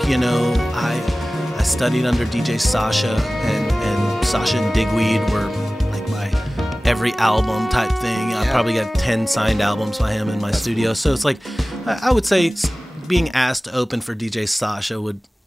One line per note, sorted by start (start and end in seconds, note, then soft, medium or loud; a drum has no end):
0.00 2.61 C#3 medium
0.00 2.61 D#3 medium
0.00 2.61 F#3 medium
0.00 0.52 A#3 medium
0.00 2.61 A#3 medium
0.00 6.82 D#4 medium
0.00 2.61 C#5 medium
0.00 muted clean electric guitar stroke soft
0.00 kick loud
0.00 snare loud
0.04 0.20 D#2 loud
0.04 0.57 F#4 medium
0.04 clap medium
0.16 0.27 F#3 medium
0.16 0.28 C#4 medium
0.16 0.28 F4 medium
0.16 0.29 A#4 medium
0.16 closed hi-hat medium
0.29 0.57 D#3 medium
0.29 0.40 F#3 medium
0.29 0.40 C#4 medium
0.29 0.40 F4 medium
0.29 0.40 A#4 medium
0.29 open hi-hat medium
0.42 muted clean electric guitar stroke soft
0.42 closed hi-hat soft
0.55 0.72 D#2 loud
0.55 0.69 F#3 medium
0.55 6.81 G#3 medium
0.55 0.67 C#4 medium
0.55 0.67 F4 medium
0.55 0.70 F#4 medium
0.55 0.67 A#4 medium
0.55 kick loud
0.55 closed hi-hat medium
0.68 muted clean electric guitar stroke soft
0.68 closed hi-hat soft
0.80 0.98 D#3 medium
0.80 0.92 F#3 medium
0.80 0.92 C#4 medium
0.80 0.92 F4 medium
0.80 1.83 F4 medium
0.80 0.92 A#4 medium
0.80 open hi-hat medium
0.94 1.06 F#3 medium
0.94 1.06 C#4 medium
0.94 1.05 F4 medium
0.94 1.05 C5 medium
0.94 closed hi-hat soft
1.08 1.25 D#2 loud
1.08 kick loud
1.08 snare loud
1.08 clap medium
1.21 1.32 F#3 medium
1.21 1.33 C#4 medium
1.21 1.33 F4 medium
1.21 1.34 A#4 medium
1.21 closed hi-hat medium
1.33 1.50 D#3 loud
1.33 1.44 F#3 medium
1.33 1.44 C#4 medium
1.33 1.45 F4 medium
1.33 1.45 A#4 medium
1.33 open hi-hat medium
1.47 closed hi-hat soft
1.59 1.77 D#2 loud
1.59 muted clean electric guitar stroke soft
1.59 kick loud
1.59 closed hi-hat medium
1.72 1.84 F#3 medium
1.72 1.84 C#4 medium
1.72 1.85 F4 medium
1.72 1.85 A#4 medium
1.72 closed hi-hat medium
1.85 2.03 D#3 loud
1.85 1.96 F#3 medium
1.85 1.97 C#4 medium
1.85 1.97 F4 medium
1.85 1.97 A#4 medium
1.85 open hi-hat medium
1.99 muted clean electric guitar stroke soft
1.99 closed hi-hat soft
2.12 2.29 D#2 medium
2.12 muted clean electric guitar stroke soft
2.12 kick loud
2.12 snare loud
2.12 clap medium
2.25 muted clean electric guitar stroke medium
2.25 closed hi-hat medium
2.38 2.55 D#3 medium
2.38 2.52 F#3 medium
2.38 2.51 C#4 medium
2.38 2.51 F4 medium
2.38 2.50 A#4 medium
2.38 open hi-hat medium
2.51 muted clean electric guitar stroke soft
2.51 closed hi-hat soft
2.64 2.82 G#1 loud
2.64 6.81 C3 medium
2.64 2.78 F#3 medium
2.64 6.81 F#3 medium
2.64 4.73 A#3 medium
2.64 2.77 C4 medium
2.64 6.81 C4 medium
2.64 3.14 C4 medium
2.64 2.77 D#4 loud
2.64 6.81 A#4 medium
2.64 2.76 A#4 loud
2.64 6.81 D#5 medium
2.64 kick loud
2.64 closed hi-hat medium
2.77 muted clean electric guitar stroke soft
2.77 closed hi-hat soft
2.90 3.08 G#2 medium
2.90 3.01 F#3 medium
2.90 3.02 C4 medium
2.90 3.02 D#4 medium
2.90 3.02 A#4 medium
2.90 open hi-hat medium
3.03 3.15 F#3 medium
3.03 3.15 C4 medium
3.03 3.14 D#4 medium
3.03 3.14 A#4 medium
3.03 closed hi-hat soft
3.17 3.46 G#1 loud
3.17 3.72 D#4 medium
3.17 muted clean electric guitar stroke soft
3.17 kick loud
3.17 snare loud
3.17 clap medium
3.30 3.42 F#3 medium
3.30 3.43 C4 medium
3.30 3.43 D#4 medium
3.30 3.44 A#4 medium
3.30 closed hi-hat medium
3.43 3.61 G#2 loud
3.43 3.54 F#3 medium
3.43 3.54 C4 medium
3.43 3.55 D#4 medium
3.43 3.55 A#4 medium
3.43 open hi-hat medium
3.56 muted clean electric guitar stroke soft
3.56 closed hi-hat soft
3.69 3.86 G#1 loud
3.69 4.24 F4 loud
3.69 muted clean electric guitar stroke soft
3.69 kick loud
3.69 closed hi-hat medium
3.82 3.94 F#3 medium
3.82 3.94 C4 medium
3.82 3.95 D#4 medium
3.82 3.96 A#4 medium
3.82 closed hi-hat medium
3.95 4.13 G#2 medium
3.95 4.06 F#3 medium
3.95 4.06 C4 medium
3.95 4.07 D#4 medium
3.95 4.07 A#4 medium
3.95 open hi-hat medium
4.09 muted clean electric guitar stroke soft
4.09 closed hi-hat soft
4.22 4.39 G#1 medium
4.22 4.49 F#4 loud
4.22 muted clean electric guitar stroke soft
4.22 kick loud
4.22 snare loud
4.22 clap medium
4.35 4.46 F#3 medium
4.35 4.47 C4 medium
4.35 4.47 D#4 medium
4.35 4.48 A#4 medium
4.35 closed hi-hat soft
4.48 4.66 G#2 medium
4.48 4.59 F#3 medium
4.48 4.59 C4 medium
4.48 6.06 D#4 medium
4.48 4.59 D#4 medium
4.48 4.59 A#4 medium
4.48 open hi-hat medium
4.61 muted clean electric guitar stroke soft
4.61 closed hi-hat soft
4.74 4.92 G#1 loud
4.74 4.88 F#3 medium
4.74 6.83 C4 medium
4.74 4.88 C4 medium
4.74 4.87 D#4 medium
4.74 4.87 A#4 medium
4.74 kick loud
4.74 closed hi-hat medium
4.88 muted clean electric guitar stroke soft
4.88 closed hi-hat soft
5.00 5.19 G#2 medium
5.00 5.12 F#3 medium
5.00 5.12 C4 medium
5.00 5.12 D#4 medium
5.00 5.12 A#4 medium
5.00 open hi-hat medium
5.14 5.25 F#3 medium
5.14 5.25 C4 medium
5.14 5.25 D#4 medium
5.14 5.25 C5 medium
5.14 closed hi-hat soft
5.28 5.45 G#1 medium
5.28 kick loud
5.28 snare loud
5.28 clap medium
5.40 5.52 F#3 medium
5.40 5.52 C4 medium
5.40 5.52 D#4 medium
5.40 5.53 A#4 medium
5.40 closed hi-hat medium
5.53 5.71 G#2 loud
5.53 5.64 F#3 medium
5.53 5.64 C4 medium
5.53 5.64 D#4 medium
5.53 5.64 A#4 medium
5.53 open hi-hat medium
5.66 muted clean electric guitar stroke soft
5.66 closed hi-hat soft
5.80 5.97 G#2 medium
5.80 muted clean electric guitar stroke soft
5.80 kick loud
5.80 closed hi-hat medium
5.93 6.04 F#3 medium
5.93 6.05 C4 medium
5.93 6.05 D#4 medium
5.93 6.06 A#4 medium
5.93 closed hi-hat medium
6.06 6.24 G#2 loud
6.06 6.16 F#3 medium
6.06 6.17 C4 medium
6.06 6.17 D#4 medium
6.06 6.17 A#4 medium
6.06 open hi-hat medium
6.19 muted clean electric guitar stroke soft
6.19 closed hi-hat soft
6.32 6.60 G#1 medium
6.32 6.41 F#3 medium
6.32 6.41 A#3 medium
6.32 6.40 D#4 medium
6.32 6.41 A#4 medium
6.32 muted clean electric guitar stroke soft
6.32 kick loud
6.32 snare medium
6.45 muted clean electric guitar stroke soft
6.45 high tom medium
6.57 6.76 D2 medium
6.57 6.72 F#3 medium
6.57 6.75 F#3 medium
6.57 6.75 A#3 medium
6.57 6.70 C4 medium
6.57 6.75 D#4 medium
6.57 6.70 D#4 medium
6.57 6.75 A#4 loud
6.57 6.69 A#4 medium
6.57 mid tom medium
6.70 muted clean electric guitar stroke soft
6.70 floor tom medium
6.84 7.04 F#3 medium
6.84 6.97 C4 medium
6.84 6.96 F4 medium
6.84 8.45 F#4 loud
6.84 6.96 A#4 medium
6.84 kick medium
6.84 closed hi-hat medium
6.97 muted clean electric guitar stroke soft
7.11 muted clean electric guitar stroke soft
7.23 7.35 F#3 medium
7.23 7.35 C4 medium
7.23 7.35 F4 medium
7.23 7.34 A#4 medium
7.23 closed hi-hat soft
7.38 kick loud
7.38 closed hi-hat medium
7.50 7.61 F#3 medium
7.50 7.62 C4 medium
7.50 7.62 F4 medium
7.50 7.63 A#4 medium
7.63 7.74 F#3 medium
7.63 7.74 C4 medium
7.63 7.74 F4 medium
7.63 7.75 A#4 medium
7.76 muted clean electric guitar stroke soft
7.76 closed hi-hat soft
7.89 muted clean electric guitar stroke soft
7.89 kick loud
7.89 closed hi-hat medium
8.02 muted clean electric guitar stroke soft
8.15 8.29 F#3 medium
8.15 8.28 C4 medium
8.15 8.27 F4 medium
8.15 8.27 A#4 medium
8.28 muted clean electric guitar stroke soft
8.28 closed hi-hat soft
8.41 8.98 D#4 medium
8.41 muted clean electric guitar stroke soft
8.41 kick loud
8.41 closed hi-hat medium
8.55 muted clean electric guitar stroke soft
8.81 muted clean electric guitar stroke soft
8.81 closed hi-hat soft
8.94 9.08 F#3 medium
8.94 9.08 C#4 medium
8.94 9.51 C#4 medium
8.94 9.08 F4 medium
8.94 9.07 A#4 medium
8.94 kick loud
8.94 closed hi-hat medium
9.09 muted clean electric guitar stroke soft
9.21 muted clean electric guitar stroke soft
9.34 9.46 F#3 soft
9.34 9.46 C#4 medium
9.34 9.45 F4 medium
9.34 9.45 A#4 medium
9.34 closed hi-hat soft
9.47 10.80 C4 medium
9.47 muted clean electric guitar stroke soft
9.47 kick loud
9.47 snare loud
9.47 clap medium
9.47 closed hi-hat medium
9.61 9.72 F#3 medium
9.61 9.73 C#4 medium
9.61 9.73 F4 medium
9.61 9.73 A#4 medium
9.73 9.85 F#3 soft
9.73 9.85 C#4 medium
9.73 9.85 F4 medium
9.73 9.85 A#4 medium
9.86 muted clean electric guitar stroke soft
9.86 closed hi-hat soft
10.00 muted clean electric guitar stroke soft
10.00 kick loud
10.00 closed hi-hat medium
10.13 muted clean electric guitar stroke soft
10.26 10.40 F#3 medium
10.26 10.39 C#4 medium
10.26 10.39 F4 medium
10.26 10.38 A#4 medium
10.39 muted clean electric guitar stroke soft
10.39 closed hi-hat soft
10.52 kick loud
10.52 snare loud
10.52 clap medium
10.52 closed hi-hat medium
10.66 muted clean electric guitar stroke soft
10.79 10.93 F#3 medium
10.79 10.93 C#4 medium
10.79 10.92 F4 medium
10.79 10.91 A#4 medium
10.93 muted clean electric guitar stroke soft
10.93 closed hi-hat soft
11.05 11.19 G#3 medium
11.05 11.19 C#4 medium
11.05 11.18 F4 medium
11.05 11.18 B4 medium
11.05 kick loud
11.05 closed hi-hat medium
11.19 muted clean electric guitar stroke soft
11.33 muted clean electric guitar stroke soft
11.45 11.57 G#3 medium
11.45 11.57 C#4 medium
11.45 11.56 F4 medium
11.45 11.56 B4 medium
11.45 closed hi-hat soft
11.59 kick loud
11.59 snare loud
11.59 clap medium
11.59 closed hi-hat medium
11.71 11.83 G#3 medium
11.71 11.83 C#4 medium
11.71 11.84 F4 medium
11.71 11.84 B4 medium
11.84 11.95 G#3 medium
11.84 11.95 C#4 medium
11.84 11.96 F4 medium
11.84 11.96 B4 medium
11.97 muted clean electric guitar stroke soft
11.97 closed hi-hat soft
12.11 muted clean electric guitar stroke soft
12.11 kick loud
12.11 closed hi-hat medium
12.24 muted clean electric guitar stroke soft
12.37 12.51 G#3 medium
12.37 12.50 C#4 medium
12.37 12.50 F4 medium
12.37 12.49 B4 medium
12.50 muted clean electric guitar stroke soft
12.50 closed hi-hat soft
12.63 muted clean electric guitar stroke soft
12.63 kick loud
12.63 snare loud
12.63 clap medium
12.63 closed hi-hat medium
12.76 muted clean electric guitar stroke soft
13.03 muted clean electric guitar stroke soft
13.03 closed hi-hat soft
13.15 13.29 A#3 medium
13.15 13.28 C#4 medium
13.15 13.28 F4 medium
13.15 13.27 A#4 medium
13.15 kick loud
13.15 closed hi-hat medium
13.28 muted clean electric guitar stroke soft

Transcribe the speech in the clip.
You know, I I studied under DJ Sasha, and Mm-hmm. and Sasha and Digweed were like my every album type thing. I probably got ten signed albums by him in my That's studio. So it's like I, I would say being asked to open for DJ Sasha would